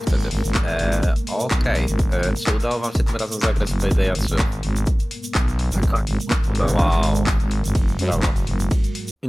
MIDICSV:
0, 0, Header, 1, 4, 480
1, 0, Start_track
1, 0, Key_signature, 5, "minor"
1, 0, Tempo, 480000
1, 70, Time_signature, 4, 2, 24, 8
1, 9109, End_track
2, 0, Start_track
2, 0, Title_t, "Analog synth pad"
2, 0, Program_c, 0, 89
2, 0, Note_on_c, 0, 70, 85
2, 71, Note_on_c, 0, 56, 81
2, 71, Note_on_c, 0, 59, 74
2, 7710, Note_off_c, 0, 70, 0
2, 7711, Note_off_c, 0, 59, 0
2, 7751, Note_on_c, 0, 66, 73
2, 7752, Note_on_c, 0, 70, 89
2, 9109, Note_off_c, 0, 56, 0
2, 9109, Note_off_c, 0, 66, 0
2, 9109, Note_off_c, 0, 70, 0
2, 9109, End_track
3, 0, Start_track
3, 0, Title_t, "FM bass"
3, 0, Program_c, 1, 39
3, 70, Note_on_c, 1, 32, 102
3, 292, Note_off_c, 1, 32, 0
3, 310, Note_on_c, 1, 32, 102
3, 419, Note_off_c, 1, 32, 0
3, 439, Note_on_c, 1, 32, 95
3, 772, Note_off_c, 1, 32, 0
3, 790, Note_on_c, 1, 32, 97
3, 1012, Note_off_c, 1, 32, 0
3, 1510, Note_on_c, 1, 35, 98
3, 1860, Note_off_c, 1, 35, 0
3, 1881, Note_on_c, 1, 32, 99
3, 2213, Note_off_c, 1, 32, 0
3, 2231, Note_on_c, 1, 32, 94
3, 2340, Note_off_c, 1, 32, 0
3, 3561, Note_on_c, 1, 30, 100
3, 3653, Note_off_c, 1, 30, 0
3, 3670, Note_on_c, 1, 30, 93
3, 3893, Note_off_c, 1, 30, 0
3, 3910, Note_on_c, 1, 32, 96
3, 4133, Note_off_c, 1, 32, 0
3, 4149, Note_on_c, 1, 32, 96
3, 4259, Note_off_c, 1, 32, 0
3, 4280, Note_on_c, 1, 32, 93
3, 4613, Note_off_c, 1, 32, 0
3, 4630, Note_on_c, 1, 32, 95
3, 4853, Note_off_c, 1, 32, 0
3, 5350, Note_on_c, 1, 35, 98
3, 5699, Note_off_c, 1, 35, 0
3, 5720, Note_on_c, 1, 32, 101
3, 6053, Note_off_c, 1, 32, 0
3, 6070, Note_on_c, 1, 32, 100
3, 6179, Note_off_c, 1, 32, 0
3, 6440, Note_on_c, 1, 32, 97
3, 6659, Note_off_c, 1, 32, 0
3, 6680, Note_on_c, 1, 32, 99
3, 6899, Note_off_c, 1, 32, 0
3, 6920, Note_on_c, 1, 32, 103
3, 7379, Note_off_c, 1, 32, 0
3, 7400, Note_on_c, 1, 32, 97
3, 7619, Note_off_c, 1, 32, 0
3, 7640, Note_on_c, 1, 32, 97
3, 7733, Note_off_c, 1, 32, 0
3, 7750, Note_on_c, 1, 30, 97
3, 7973, Note_off_c, 1, 30, 0
3, 7990, Note_on_c, 1, 42, 99
3, 8099, Note_off_c, 1, 42, 0
3, 8120, Note_on_c, 1, 30, 93
3, 8452, Note_off_c, 1, 30, 0
3, 8470, Note_on_c, 1, 30, 94
3, 8693, Note_off_c, 1, 30, 0
3, 9109, End_track
4, 0, Start_track
4, 0, Title_t, "Drums"
4, 70, Note_on_c, 9, 36, 121
4, 70, Note_on_c, 9, 42, 86
4, 70, Note_on_c, 9, 49, 77
4, 70, Note_on_c, 9, 82, 69
4, 170, Note_off_c, 9, 36, 0
4, 170, Note_off_c, 9, 42, 0
4, 170, Note_off_c, 9, 49, 0
4, 170, Note_off_c, 9, 82, 0
4, 197, Note_on_c, 9, 82, 38
4, 297, Note_off_c, 9, 82, 0
4, 310, Note_on_c, 9, 46, 106
4, 410, Note_off_c, 9, 46, 0
4, 440, Note_on_c, 9, 42, 37
4, 446, Note_on_c, 9, 82, 76
4, 540, Note_off_c, 9, 42, 0
4, 546, Note_off_c, 9, 82, 0
4, 547, Note_on_c, 9, 39, 124
4, 550, Note_on_c, 9, 36, 120
4, 550, Note_on_c, 9, 42, 81
4, 555, Note_on_c, 9, 82, 59
4, 647, Note_off_c, 9, 39, 0
4, 650, Note_off_c, 9, 36, 0
4, 650, Note_off_c, 9, 42, 0
4, 655, Note_off_c, 9, 82, 0
4, 680, Note_on_c, 9, 42, 38
4, 686, Note_on_c, 9, 82, 41
4, 780, Note_off_c, 9, 42, 0
4, 786, Note_off_c, 9, 82, 0
4, 790, Note_on_c, 9, 46, 96
4, 890, Note_off_c, 9, 46, 0
4, 920, Note_on_c, 9, 42, 56
4, 923, Note_on_c, 9, 82, 75
4, 1020, Note_off_c, 9, 42, 0
4, 1023, Note_off_c, 9, 82, 0
4, 1025, Note_on_c, 9, 82, 68
4, 1030, Note_on_c, 9, 36, 124
4, 1030, Note_on_c, 9, 42, 87
4, 1125, Note_off_c, 9, 82, 0
4, 1130, Note_off_c, 9, 36, 0
4, 1130, Note_off_c, 9, 42, 0
4, 1160, Note_on_c, 9, 42, 52
4, 1166, Note_on_c, 9, 82, 39
4, 1261, Note_off_c, 9, 42, 0
4, 1266, Note_off_c, 9, 82, 0
4, 1270, Note_on_c, 9, 46, 107
4, 1370, Note_off_c, 9, 46, 0
4, 1398, Note_on_c, 9, 82, 84
4, 1401, Note_on_c, 9, 42, 37
4, 1498, Note_off_c, 9, 82, 0
4, 1501, Note_off_c, 9, 42, 0
4, 1504, Note_on_c, 9, 82, 67
4, 1507, Note_on_c, 9, 39, 127
4, 1510, Note_on_c, 9, 36, 120
4, 1511, Note_on_c, 9, 42, 84
4, 1604, Note_off_c, 9, 82, 0
4, 1607, Note_off_c, 9, 39, 0
4, 1610, Note_off_c, 9, 36, 0
4, 1611, Note_off_c, 9, 42, 0
4, 1640, Note_on_c, 9, 42, 39
4, 1641, Note_on_c, 9, 82, 34
4, 1740, Note_off_c, 9, 42, 0
4, 1741, Note_off_c, 9, 82, 0
4, 1751, Note_on_c, 9, 46, 90
4, 1851, Note_off_c, 9, 46, 0
4, 1878, Note_on_c, 9, 82, 81
4, 1880, Note_on_c, 9, 42, 38
4, 1978, Note_off_c, 9, 82, 0
4, 1980, Note_off_c, 9, 42, 0
4, 1990, Note_on_c, 9, 36, 122
4, 1990, Note_on_c, 9, 82, 71
4, 1991, Note_on_c, 9, 42, 82
4, 2090, Note_off_c, 9, 36, 0
4, 2090, Note_off_c, 9, 82, 0
4, 2091, Note_off_c, 9, 42, 0
4, 2119, Note_on_c, 9, 82, 44
4, 2120, Note_on_c, 9, 42, 40
4, 2219, Note_off_c, 9, 82, 0
4, 2220, Note_off_c, 9, 42, 0
4, 2231, Note_on_c, 9, 46, 112
4, 2331, Note_off_c, 9, 46, 0
4, 2360, Note_on_c, 9, 42, 38
4, 2360, Note_on_c, 9, 82, 75
4, 2460, Note_off_c, 9, 42, 0
4, 2460, Note_off_c, 9, 82, 0
4, 2467, Note_on_c, 9, 39, 123
4, 2470, Note_on_c, 9, 36, 125
4, 2470, Note_on_c, 9, 42, 81
4, 2474, Note_on_c, 9, 82, 66
4, 2567, Note_off_c, 9, 39, 0
4, 2570, Note_off_c, 9, 36, 0
4, 2570, Note_off_c, 9, 42, 0
4, 2574, Note_off_c, 9, 82, 0
4, 2600, Note_on_c, 9, 42, 38
4, 2600, Note_on_c, 9, 82, 42
4, 2700, Note_off_c, 9, 42, 0
4, 2700, Note_off_c, 9, 82, 0
4, 2710, Note_on_c, 9, 46, 98
4, 2810, Note_off_c, 9, 46, 0
4, 2838, Note_on_c, 9, 82, 82
4, 2840, Note_on_c, 9, 42, 51
4, 2938, Note_off_c, 9, 82, 0
4, 2940, Note_off_c, 9, 42, 0
4, 2950, Note_on_c, 9, 36, 127
4, 2950, Note_on_c, 9, 42, 88
4, 2951, Note_on_c, 9, 82, 62
4, 3050, Note_off_c, 9, 36, 0
4, 3050, Note_off_c, 9, 42, 0
4, 3051, Note_off_c, 9, 82, 0
4, 3077, Note_on_c, 9, 39, 36
4, 3080, Note_on_c, 9, 42, 51
4, 3080, Note_on_c, 9, 82, 42
4, 3177, Note_off_c, 9, 39, 0
4, 3180, Note_off_c, 9, 42, 0
4, 3180, Note_off_c, 9, 82, 0
4, 3190, Note_on_c, 9, 46, 115
4, 3290, Note_off_c, 9, 46, 0
4, 3317, Note_on_c, 9, 82, 91
4, 3321, Note_on_c, 9, 42, 40
4, 3417, Note_off_c, 9, 82, 0
4, 3421, Note_off_c, 9, 42, 0
4, 3427, Note_on_c, 9, 39, 127
4, 3430, Note_on_c, 9, 36, 127
4, 3430, Note_on_c, 9, 42, 87
4, 3433, Note_on_c, 9, 82, 74
4, 3527, Note_off_c, 9, 39, 0
4, 3530, Note_off_c, 9, 36, 0
4, 3530, Note_off_c, 9, 42, 0
4, 3533, Note_off_c, 9, 82, 0
4, 3560, Note_on_c, 9, 42, 40
4, 3560, Note_on_c, 9, 82, 37
4, 3660, Note_off_c, 9, 42, 0
4, 3660, Note_off_c, 9, 82, 0
4, 3670, Note_on_c, 9, 46, 97
4, 3770, Note_off_c, 9, 46, 0
4, 3798, Note_on_c, 9, 82, 77
4, 3800, Note_on_c, 9, 42, 37
4, 3899, Note_off_c, 9, 82, 0
4, 3900, Note_off_c, 9, 42, 0
4, 3907, Note_on_c, 9, 82, 74
4, 3910, Note_on_c, 9, 36, 126
4, 3910, Note_on_c, 9, 42, 79
4, 4007, Note_off_c, 9, 82, 0
4, 4010, Note_off_c, 9, 36, 0
4, 4010, Note_off_c, 9, 42, 0
4, 4037, Note_on_c, 9, 82, 38
4, 4137, Note_off_c, 9, 82, 0
4, 4150, Note_on_c, 9, 46, 115
4, 4250, Note_off_c, 9, 46, 0
4, 4278, Note_on_c, 9, 82, 82
4, 4280, Note_on_c, 9, 42, 36
4, 4377, Note_off_c, 9, 82, 0
4, 4380, Note_off_c, 9, 42, 0
4, 4387, Note_on_c, 9, 39, 118
4, 4387, Note_on_c, 9, 82, 69
4, 4390, Note_on_c, 9, 36, 127
4, 4391, Note_on_c, 9, 42, 76
4, 4487, Note_off_c, 9, 39, 0
4, 4487, Note_off_c, 9, 82, 0
4, 4490, Note_off_c, 9, 36, 0
4, 4491, Note_off_c, 9, 42, 0
4, 4520, Note_on_c, 9, 42, 36
4, 4524, Note_on_c, 9, 82, 35
4, 4620, Note_off_c, 9, 42, 0
4, 4624, Note_off_c, 9, 82, 0
4, 4630, Note_on_c, 9, 46, 100
4, 4730, Note_off_c, 9, 46, 0
4, 4760, Note_on_c, 9, 42, 52
4, 4764, Note_on_c, 9, 82, 82
4, 4860, Note_off_c, 9, 42, 0
4, 4862, Note_off_c, 9, 82, 0
4, 4862, Note_on_c, 9, 82, 64
4, 4870, Note_on_c, 9, 36, 127
4, 4871, Note_on_c, 9, 42, 80
4, 4962, Note_off_c, 9, 82, 0
4, 4970, Note_off_c, 9, 36, 0
4, 4971, Note_off_c, 9, 42, 0
4, 4996, Note_on_c, 9, 82, 42
4, 5000, Note_on_c, 9, 42, 47
4, 5095, Note_off_c, 9, 82, 0
4, 5100, Note_off_c, 9, 42, 0
4, 5110, Note_on_c, 9, 46, 114
4, 5210, Note_off_c, 9, 46, 0
4, 5233, Note_on_c, 9, 82, 81
4, 5241, Note_on_c, 9, 42, 37
4, 5333, Note_off_c, 9, 82, 0
4, 5341, Note_off_c, 9, 42, 0
4, 5347, Note_on_c, 9, 39, 125
4, 5350, Note_on_c, 9, 36, 127
4, 5351, Note_on_c, 9, 42, 81
4, 5353, Note_on_c, 9, 82, 66
4, 5447, Note_off_c, 9, 39, 0
4, 5450, Note_off_c, 9, 36, 0
4, 5451, Note_off_c, 9, 42, 0
4, 5453, Note_off_c, 9, 82, 0
4, 5480, Note_on_c, 9, 42, 37
4, 5483, Note_on_c, 9, 82, 39
4, 5580, Note_off_c, 9, 42, 0
4, 5583, Note_off_c, 9, 82, 0
4, 5590, Note_on_c, 9, 46, 95
4, 5690, Note_off_c, 9, 46, 0
4, 5718, Note_on_c, 9, 82, 90
4, 5720, Note_on_c, 9, 42, 35
4, 5818, Note_off_c, 9, 82, 0
4, 5820, Note_off_c, 9, 42, 0
4, 5825, Note_on_c, 9, 82, 65
4, 5830, Note_on_c, 9, 36, 125
4, 5830, Note_on_c, 9, 42, 79
4, 5925, Note_off_c, 9, 82, 0
4, 5930, Note_off_c, 9, 36, 0
4, 5930, Note_off_c, 9, 42, 0
4, 5958, Note_on_c, 9, 82, 41
4, 5960, Note_on_c, 9, 42, 36
4, 6057, Note_off_c, 9, 82, 0
4, 6060, Note_off_c, 9, 42, 0
4, 6070, Note_on_c, 9, 46, 107
4, 6169, Note_off_c, 9, 46, 0
4, 6200, Note_on_c, 9, 42, 37
4, 6205, Note_on_c, 9, 82, 76
4, 6300, Note_off_c, 9, 42, 0
4, 6305, Note_off_c, 9, 82, 0
4, 6306, Note_on_c, 9, 39, 117
4, 6310, Note_on_c, 9, 36, 124
4, 6310, Note_on_c, 9, 42, 73
4, 6311, Note_on_c, 9, 82, 70
4, 6406, Note_off_c, 9, 39, 0
4, 6409, Note_off_c, 9, 42, 0
4, 6410, Note_off_c, 9, 36, 0
4, 6411, Note_off_c, 9, 82, 0
4, 6436, Note_on_c, 9, 82, 40
4, 6439, Note_on_c, 9, 42, 36
4, 6536, Note_off_c, 9, 82, 0
4, 6539, Note_off_c, 9, 42, 0
4, 6549, Note_on_c, 9, 46, 100
4, 6649, Note_off_c, 9, 46, 0
4, 6680, Note_on_c, 9, 42, 49
4, 6680, Note_on_c, 9, 82, 84
4, 6780, Note_off_c, 9, 42, 0
4, 6780, Note_off_c, 9, 82, 0
4, 6788, Note_on_c, 9, 82, 70
4, 6790, Note_on_c, 9, 36, 127
4, 6790, Note_on_c, 9, 42, 80
4, 6888, Note_off_c, 9, 82, 0
4, 6890, Note_off_c, 9, 36, 0
4, 6890, Note_off_c, 9, 42, 0
4, 6917, Note_on_c, 9, 39, 35
4, 6918, Note_on_c, 9, 82, 44
4, 6920, Note_on_c, 9, 42, 47
4, 7017, Note_off_c, 9, 39, 0
4, 7018, Note_off_c, 9, 82, 0
4, 7020, Note_off_c, 9, 42, 0
4, 7030, Note_on_c, 9, 46, 113
4, 7130, Note_off_c, 9, 46, 0
4, 7149, Note_on_c, 9, 82, 79
4, 7160, Note_on_c, 9, 42, 36
4, 7249, Note_off_c, 9, 82, 0
4, 7260, Note_off_c, 9, 42, 0
4, 7267, Note_on_c, 9, 39, 122
4, 7270, Note_on_c, 9, 36, 127
4, 7270, Note_on_c, 9, 42, 79
4, 7278, Note_on_c, 9, 82, 65
4, 7367, Note_off_c, 9, 39, 0
4, 7370, Note_off_c, 9, 36, 0
4, 7370, Note_off_c, 9, 42, 0
4, 7378, Note_off_c, 9, 82, 0
4, 7398, Note_on_c, 9, 82, 40
4, 7400, Note_on_c, 9, 42, 37
4, 7498, Note_off_c, 9, 82, 0
4, 7500, Note_off_c, 9, 42, 0
4, 7510, Note_on_c, 9, 46, 96
4, 7610, Note_off_c, 9, 46, 0
4, 7640, Note_on_c, 9, 42, 34
4, 7652, Note_on_c, 9, 82, 89
4, 7740, Note_off_c, 9, 42, 0
4, 7750, Note_on_c, 9, 36, 122
4, 7750, Note_on_c, 9, 42, 78
4, 7750, Note_on_c, 9, 51, 71
4, 7752, Note_off_c, 9, 82, 0
4, 7758, Note_on_c, 9, 82, 64
4, 7850, Note_off_c, 9, 36, 0
4, 7850, Note_off_c, 9, 42, 0
4, 7850, Note_off_c, 9, 51, 0
4, 7858, Note_off_c, 9, 82, 0
4, 7879, Note_on_c, 9, 82, 41
4, 7979, Note_off_c, 9, 82, 0
4, 7991, Note_on_c, 9, 46, 106
4, 8090, Note_off_c, 9, 46, 0
4, 8115, Note_on_c, 9, 82, 84
4, 8121, Note_on_c, 9, 42, 37
4, 8215, Note_off_c, 9, 82, 0
4, 8221, Note_off_c, 9, 42, 0
4, 8228, Note_on_c, 9, 39, 110
4, 8229, Note_on_c, 9, 82, 61
4, 8230, Note_on_c, 9, 36, 124
4, 8231, Note_on_c, 9, 42, 75
4, 8231, Note_on_c, 9, 51, 65
4, 8328, Note_off_c, 9, 39, 0
4, 8329, Note_off_c, 9, 82, 0
4, 8330, Note_off_c, 9, 36, 0
4, 8331, Note_off_c, 9, 42, 0
4, 8331, Note_off_c, 9, 51, 0
4, 8360, Note_on_c, 9, 42, 36
4, 8363, Note_on_c, 9, 82, 42
4, 8460, Note_off_c, 9, 42, 0
4, 8463, Note_off_c, 9, 82, 0
4, 8470, Note_on_c, 9, 46, 92
4, 8570, Note_off_c, 9, 46, 0
4, 8597, Note_on_c, 9, 82, 76
4, 8601, Note_on_c, 9, 42, 49
4, 8697, Note_off_c, 9, 82, 0
4, 8701, Note_off_c, 9, 42, 0
4, 8708, Note_on_c, 9, 82, 69
4, 8711, Note_on_c, 9, 36, 123
4, 8711, Note_on_c, 9, 42, 77
4, 8711, Note_on_c, 9, 51, 72
4, 8808, Note_off_c, 9, 82, 0
4, 8811, Note_off_c, 9, 36, 0
4, 8811, Note_off_c, 9, 42, 0
4, 8811, Note_off_c, 9, 51, 0
4, 8839, Note_on_c, 9, 82, 39
4, 8840, Note_on_c, 9, 42, 50
4, 8939, Note_off_c, 9, 82, 0
4, 8940, Note_off_c, 9, 42, 0
4, 8951, Note_on_c, 9, 46, 110
4, 9051, Note_off_c, 9, 46, 0
4, 9077, Note_on_c, 9, 82, 80
4, 9109, Note_off_c, 9, 82, 0
4, 9109, End_track
0, 0, End_of_file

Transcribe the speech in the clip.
wtedy. E, Okej, okay. E, czy udało wam się tym razem zagrać w Paydaya 3? Tak, tak. Udało. Wow, brawo. I